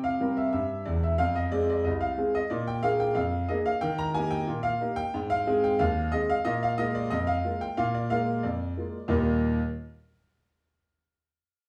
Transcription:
0.00 0.16 C3 medium
0.00 0.37 F5 medium
0.20 0.39 G3 medium
0.20 0.39 C4 medium
0.20 0.39 A#4 medium
0.37 0.51 E5 medium
0.53 0.81 G2 medium
0.53 0.86 E5 medium
0.85 1.13 E1 medium
0.85 1.13 E2 medium
0.85 1.02 D5 medium
1.03 1.20 E5 medium
1.18 1.47 F2 medium
1.18 1.35 F5 loud
1.35 1.52 D#5 medium
1.52 1.70 G#3 medium
1.52 1.71 C4 medium
1.52 1.71 G#4 medium
1.52 1.68 D5 loud
1.70 1.86 D5 medium
1.84 2.13 C2 medium
1.84 2.01 D#5 medium
2.01 2.34 F5 medium
2.18 2.36 G#3 medium
2.18 2.36 C4 medium
2.18 2.36 G#4 medium
2.35 2.51 D#5 medium
2.50 2.79 A#2 medium
2.50 2.67 D5 medium
2.67 2.84 G5 loud
2.83 3.01 A#3 medium
2.83 3.02 D4 medium
2.83 3.02 G#4 medium
2.83 3.00 F5 loud
3.00 3.16 G5 loud
3.15 3.44 F2 medium
3.15 3.48 F5 loud
3.48 3.67 A#3 medium
3.48 3.68 D4 medium
3.48 3.68 G#4 medium
3.48 3.65 D#5 medium
3.66 3.82 F5 loud
3.81 4.10 D#3 loud
3.81 3.98 G5 loud
3.98 4.15 A#5 loud
4.14 4.33 A#3 medium
4.14 4.33 D#4 medium
4.14 4.34 G4 medium
4.14 4.31 G#5 loud
4.31 4.64 G5 loud
4.47 4.75 A#2 medium
4.63 4.96 F5 loud
4.81 4.99 A#3 soft
4.81 4.99 D#4 medium
4.81 4.99 G4 medium
4.96 5.29 G5 loud
5.14 5.42 G#2 medium
5.30 5.63 F5 loud
5.47 5.65 G#3 medium
5.47 5.65 C4 medium
5.47 5.65 G#4 medium
5.64 5.80 G5 loud
5.79 6.07 D#2 medium
5.79 6.12 F5 loud
6.12 6.30 G#3 medium
6.12 6.31 C4 medium
6.12 6.31 G#4 medium
6.12 6.29 D#5 loud
6.30 6.46 F5 loud
6.45 6.73 A#2 loud
6.45 6.61 D#5 loud
6.63 6.79 F5 loud
6.78 6.96 G#3 medium
6.78 6.97 A#3 medium
6.78 6.97 F4 medium
6.78 6.95 D#5 loud
6.95 7.11 D5 loud
7.10 7.39 F2 medium
7.10 7.27 D#5 loud
7.27 7.60 F5 loud
7.44 7.62 G#3 medium
7.44 7.63 A#3 soft
7.44 7.63 F4 medium
7.61 7.77 G5 loud
7.77 8.06 A#2 loud
7.77 7.94 F5 loud
7.94 8.11 D5 medium
8.10 8.29 G#3 medium
8.10 8.29 A#3 medium
8.10 8.30 F4 medium
8.10 8.43 F5 loud
8.43 8.72 F2 medium
8.43 9.10 D5 medium
8.77 8.95 G#3 soft
8.77 8.96 A#3 soft
8.77 8.96 F4 soft
9.08 9.46 D#2 loud
9.08 9.46 A#2 medium
9.08 9.46 G3 medium
9.08 9.46 A#3 medium
9.08 9.46 D#4 medium
9.08 9.47 G4 medium
9.08 9.46 D#5 medium

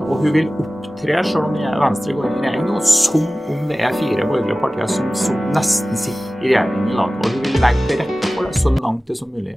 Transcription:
0.00 1.21 G2 medium
0.00 1.22 F#3 medium
0.00 1.23 A3 medium
0.00 1.24 B3 medium
0.00 1.25 D4 medium
0.00 0.86 E4 medium
1.21 1.94 G2 medium
1.21 1.94 F#3 medium
1.21 1.95 A3 medium
1.21 1.95 B3 medium
1.21 1.96 D4 medium
2.21 2.48 F#3 medium
2.21 2.49 A3 medium
2.21 2.49 B3 medium
2.21 2.50 D4 medium
2.55 3.51 F#3 medium
2.55 3.52 A3 medium
2.55 3.52 B3 medium
2.55 3.53 E4 medium
3.89 4.61 F#3 medium
3.89 4.62 A3 medium
3.89 4.62 B3 medium
3.89 4.63 D4 medium
4.22 4.42 D5 medium
4.42 4.55 B4 medium
4.56 4.76 A4 medium
4.76 5.08 F#4 medium
4.88 5.15 G2 medium
4.88 5.15 F#3 medium
4.88 5.16 A3 medium
4.88 5.16 B3 medium
4.88 5.17 D4 medium
5.21 6.17 G2 medium
5.21 6.18 F#3 medium
5.21 6.18 A3 medium
5.21 6.19 B3 medium
5.21 6.19 E4 medium
6.55 7.27 G2 medium
6.55 7.28 F#3 medium
6.55 7.28 A3 medium
6.55 7.29 B3 medium
6.55 7.29 D4 medium
7.24 snare medium
7.45 snare medium
7.54 7.83 B1 loud
7.54 8.51 F#3 medium
7.54 8.51 A3 medium
7.54 8.52 B3 medium
7.54 8.53 D4 medium
7.54 8.06 A4 loud
7.54 kick loud
7.54 closed hi-hat medium
7.54 crash medium
7.89 closed hi-hat medium
8.09 8.21 F#4 medium
8.23 8.74 F#4 medium
8.23 snare loud
8.23 clap medium
8.23 closed hi-hat medium
8.44 muted upright bass stroke soft
8.56 8.78 B1 medium
8.56 kick medium
8.56 closed hi-hat medium

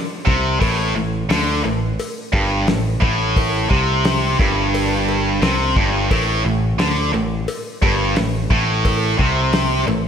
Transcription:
0.26 0.59 C2 medium
0.26 0.60 C3 medium
0.26 kick loud
0.60 0.93 A1 medium
0.60 0.94 A2 loud
0.60 kick medium
0.60 open hi-hat soft
0.60 cowbell medium
0.96 1.28 A1 medium
0.96 1.23 A2 medium
1.30 1.62 D2 loud
1.30 1.63 D3 loud
1.30 snare loud
1.30 open hi-hat medium
1.64 1.97 A1 medium
1.64 1.92 A2 medium
1.64 cowbell medium
1.99 open hi-hat medium
1.99 cowbell medium
2.33 2.65 G1 medium
2.33 2.66 G2 loud
2.33 kick loud
2.33 cowbell medium
2.67 3.00 A1 medium
2.67 2.95 A2 medium
2.67 snare loud
2.67 open hi-hat medium
2.67 cowbell medium
3.01 3.67 A1 loud
3.01 3.69 A2 loud
3.01 kick loud
3.36 kick loud
3.36 open hi-hat medium
3.36 cowbell medium
3.70 4.35 C2 medium
3.70 4.38 C3 medium
3.70 kick medium
4.05 snare loud
4.05 open hi-hat medium
4.38 5.38 G1 medium
4.38 5.41 G2 medium
4.38 kick loud
4.38 cowbell medium
4.74 open hi-hat medium
4.74 cowbell medium
5.09 cowbell medium
5.42 5.74 C2 medium
5.42 5.75 C3 loud
5.42 snare loud
5.42 open hi-hat soft
5.42 cowbell medium
5.76 6.08 G1 loud
5.76 6.10 G2 medium
5.76 kick loud
6.10 6.43 A1 medium
6.10 6.43 A2 loud
6.10 kick medium
6.10 open hi-hat soft
6.10 cowbell loud
6.45 6.77 A1 medium
6.45 6.72 A2 medium
6.79 7.11 D2 medium
6.79 7.12 D3 loud
6.79 snare loud
6.79 open hi-hat medium
7.13 7.46 A1 medium
7.13 7.41 A2 medium
7.13 cowbell medium
7.48 open hi-hat medium
7.48 cowbell loud
7.82 8.14 G1 loud
7.82 8.15 G2 loud
7.82 kick loud
7.82 cowbell medium
8.16 8.49 A1 medium
8.16 8.44 A2 medium
8.16 snare loud
8.16 open hi-hat medium
8.16 cowbell medium
8.50 9.15 A1 loud
8.50 9.18 A2 loud
8.50 kick loud
8.85 kick medium
8.85 open hi-hat medium
8.85 cowbell loud
9.19 9.84 C2 medium
9.19 9.86 C3 medium
9.19 kick medium
9.53 snare loud
9.53 open hi-hat medium
9.87 10.07 A1 medium
9.87 10.07 A2 medium
9.87 cowbell medium

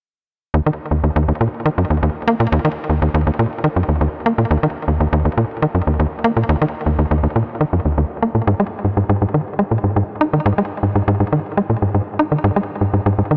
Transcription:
0.54 0.62 D#2 medium
0.66 0.71 D#3 medium
0.91 1.02 D#2 medium
1.04 1.11 D#2 medium
1.16 1.27 D#2 medium
1.28 1.33 D#2 medium
1.41 1.48 A#2 medium
1.66 1.70 D#3 medium
1.78 1.86 F#2 medium
1.90 2.02 D#2 medium
2.03 2.10 D#2 medium
2.28 2.35 A#3 medium
2.40 2.48 A#2 medium
2.52 2.60 D#2 medium
2.65 2.69 D#3 medium
2.90 3.01 D#2 medium
3.02 3.10 D#2 medium
3.14 3.26 D#2 medium
3.27 3.31 D#2 medium
3.39 3.47 A#2 medium
3.64 3.69 D#3 medium
3.76 3.84 F#2 medium
3.89 4.00 D#2 medium
4.01 4.09 D#2 medium
4.26 4.33 A#3 medium
4.38 4.46 A#2 medium
4.51 4.58 D#2 medium
4.63 4.68 D#3 medium
4.88 4.99 D#2 medium
5.00 5.08 D#2 medium
5.13 5.24 D#2 medium
5.25 5.30 D#2 medium
5.38 5.45 A#2 medium
5.62 5.67 D#3 medium
5.75 5.82 F#2 medium
5.87 5.98 D#2 medium
6.00 6.07 D#2 medium
6.24 6.32 A#3 medium
6.37 6.44 A#2 medium
6.49 6.57 D#2 medium
6.62 6.66 D#3 medium
6.86 6.98 D#2 medium
6.99 7.06 D#2 medium
7.11 7.22 D#2 medium
7.23 7.28 D#2 medium
7.36 7.43 A#2 medium
7.61 7.65 D#3 medium
7.73 7.81 F#2 medium
7.85 7.97 D#2 medium
7.98 8.05 D#2 medium
8.22 8.30 A#3 medium
8.35 8.42 A#2 medium
8.47 8.55 G#2 medium
8.60 8.64 G#3 medium
8.85 8.96 G#2 medium
8.97 9.05 G#2 medium
9.09 9.21 G#2 medium
9.22 9.26 G#2 medium
9.34 9.42 D#3 medium
9.59 9.64 G#3 medium
9.71 9.79 A#2 medium
9.84 9.95 G#2 medium
9.96 10.04 G#2 medium
10.21 10.29 D#4 medium
10.33 10.41 D#3 medium
10.46 10.53 G#2 medium
10.58 10.63 G#3 medium
10.83 10.94 G#2 medium
10.95 11.03 G#2 medium
11.08 11.19 G#2 medium
11.20 11.25 G#2 medium
11.33 11.40 D#3 medium
11.57 11.62 G#3 medium
11.70 11.77 A#2 medium
11.82 11.93 G#2 medium
11.94 12.02 G#2 medium
12.19 12.27 D#4 medium
12.32 12.39 D#3 medium
12.44 12.52 G#2 loud
12.56 12.61 G#3 medium
12.81 12.93 G#2 medium
12.94 13.01 G#2 medium
13.06 13.17 G#2 medium
13.19 13.23 G#2 medium
13.31 13.37 D#3 medium

